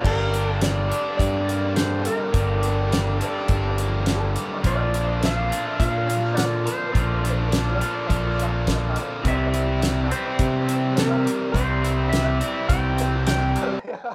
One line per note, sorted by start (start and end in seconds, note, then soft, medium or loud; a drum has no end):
0.02 0.91 G1 medium
0.02 0.91 G2 medium
0.02 1.47 G2 medium
0.02 0.88 D3 medium
0.02 0.89 G3 medium
0.02 0.90 A#3 medium
0.02 0.88 D4 medium
0.02 0.88 G4 medium
0.02 kick medium
0.02 crash medium
0.07 0.49 A#4 medium
0.32 0.90 D4 medium
0.32 closed hi-hat medium
0.49 0.63 A4 medium
0.61 1.16 G3 medium
0.61 1.16 D5 medium
0.61 snare medium
0.61 closed hi-hat medium
0.89 2.30 G2 medium
0.89 2.31 D3 medium
0.89 2.32 G3 medium
0.89 2.33 A#3 medium
0.89 2.33 D4 medium
0.89 2.61 D4 medium
0.89 2.32 G4 medium
0.89 closed hi-hat medium
1.17 2.06 G2 medium
1.17 2.03 G3 medium
1.17 1.77 D5 medium
1.17 kick medium
1.17 closed hi-hat medium
1.47 3.79 A#3 medium
1.47 closed hi-hat medium
1.76 3.20 D3 medium
1.76 2.06 C5 medium
1.76 snare medium
1.76 closed hi-hat medium
2.04 2.89 G3 medium
2.04 3.14 A#4 medium
2.04 closed hi-hat medium
2.31 3.21 G1 medium
2.31 3.17 G2 medium
2.31 3.77 G2 medium
2.31 3.18 D3 medium
2.31 3.18 G3 medium
2.31 3.19 A#3 medium
2.31 3.18 D4 medium
2.31 3.17 G4 medium
2.31 kick medium
2.31 closed hi-hat medium
2.61 3.20 D4 medium
2.61 closed hi-hat medium
2.90 3.48 G3 medium
2.90 snare loud
2.90 closed hi-hat medium
3.14 4.61 G4 medium
3.14 3.74 A4 medium
3.19 4.62 G2 medium
3.19 4.61 D3 medium
3.19 4.62 G3 medium
3.19 4.62 A#3 medium
3.19 4.63 D4 medium
3.19 4.94 D4 medium
3.19 closed hi-hat soft
3.48 4.36 G1 medium
3.48 4.35 G3 medium
3.48 kick medium
3.48 closed hi-hat medium
3.78 6.07 A#3 medium
3.78 closed hi-hat medium
4.06 4.64 D3 medium
4.06 snare medium
4.06 closed hi-hat medium
4.36 4.65 G3 medium
4.36 closed hi-hat medium
4.62 5.51 A#1 medium
4.62 5.51 A#2 medium
4.62 6.09 A#2 medium
4.62 5.48 D3 medium
4.62 5.50 A#3 medium
4.62 5.50 D4 medium
4.62 5.48 F4 medium
4.62 kick medium
4.62 closed hi-hat medium
4.67 5.25 D5 medium
4.94 5.48 D4 medium
4.94 closed hi-hat medium
5.21 5.78 F3 medium
5.21 5.66 F5 medium
5.21 snare medium
5.21 closed hi-hat medium
5.49 6.91 A#2 medium
5.49 6.92 D3 medium
5.49 6.93 A#3 medium
5.49 6.94 D4 medium
5.49 6.92 D4 medium
5.49 6.92 F4 medium
5.49 closed hi-hat medium
5.66 5.78 E5 medium
5.79 6.67 A#2 medium
5.79 6.64 F3 medium
5.79 6.39 F5 medium
5.79 kick loud
5.79 closed hi-hat medium
6.07 7.51 A#3 medium
6.07 closed hi-hat medium
6.35 7.80 D3 medium
6.35 6.65 D5 medium
6.35 snare medium
6.35 closed hi-hat medium
6.65 7.51 F3 medium
6.65 8.34 C5 medium
6.65 closed hi-hat medium
6.92 7.82 A#1 medium
6.92 7.78 A#2 medium
6.92 8.38 A#2 medium
6.92 7.78 D3 medium
6.92 7.79 A#3 medium
6.92 7.79 D4 medium
6.92 7.79 F4 loud
6.92 kick medium
6.92 closed hi-hat medium
7.24 7.79 D4 medium
7.24 closed hi-hat medium
7.52 8.08 F3 medium
7.52 snare medium
7.52 closed hi-hat medium
7.80 9.21 A#2 medium
7.80 9.22 D3 medium
7.80 9.23 A#3 medium
7.80 9.23 D4 medium
7.80 9.24 D4 medium
7.80 9.22 F4 medium
7.80 closed hi-hat medium
8.09 8.96 A#1 medium
8.09 8.96 F3 medium
8.09 kick loud
8.09 closed hi-hat medium
8.38 9.24 A#3 medium
8.38 closed hi-hat medium
8.67 9.24 D3 medium
8.67 kick medium
8.67 snare medium
8.67 closed hi-hat medium
8.96 9.25 F3 medium
8.96 closed hi-hat medium
9.22 10.11 C2 medium
9.22 10.09 C3 medium
9.22 10.09 E3 medium
9.22 10.09 G3 medium
9.22 10.08 C4 medium
9.22 10.07 E4 medium
9.22 kick loud
9.22 closed hi-hat medium
9.26 10.69 C3 medium
9.26 10.15 E5 medium
9.54 10.11 E4 medium
9.54 closed hi-hat medium
9.82 10.39 G3 medium
9.82 snare medium
9.82 closed hi-hat medium
10.08 11.52 C3 medium
10.08 11.52 E3 medium
10.08 11.52 G3 medium
10.08 11.54 C4 medium
10.08 11.51 E4 medium
10.08 10.99 C5 medium
10.08 closed hi-hat soft
10.12 11.55 E4 medium
10.39 11.26 C3 medium
10.39 11.24 G3 medium
10.39 kick medium
10.39 closed hi-hat medium
10.68 12.97 C4 medium
10.68 closed hi-hat medium
10.97 11.52 C3 medium
10.97 11.52 A#4 medium
10.97 snare loud
10.97 closed hi-hat medium
11.25 12.10 G3 medium
11.25 closed hi-hat medium
11.52 12.41 C2 loud
11.52 12.38 C3 medium
11.52 12.97 C3 medium
11.52 12.38 E3 medium
11.52 12.38 G3 medium
11.52 12.40 C4 medium
11.52 12.39 E4 medium
11.52 12.12 C5 medium
11.52 kick medium
11.52 closed hi-hat medium
11.84 12.39 E4 medium
11.84 closed hi-hat medium
12.09 12.69 G3 medium
12.09 12.70 E5 medium
12.09 closed hi-hat medium
12.14 snare medium
12.40 13.79 C3 medium
12.40 13.79 E3 medium
12.40 13.79 G3 medium
12.40 13.79 C4 medium
12.40 13.79 E4 medium
12.40 closed hi-hat medium
12.69 13.56 C2 loud
12.69 13.54 G3 medium
12.69 13.26 G5 medium
12.69 kick loud
12.69 closed hi-hat medium
12.97 13.79 C4 medium
12.97 closed hi-hat medium
13.27 13.79 C3 medium
13.27 13.67 G5 medium
13.27 snare medium
13.27 closed hi-hat medium
13.55 13.79 G3 medium
13.55 closed hi-hat medium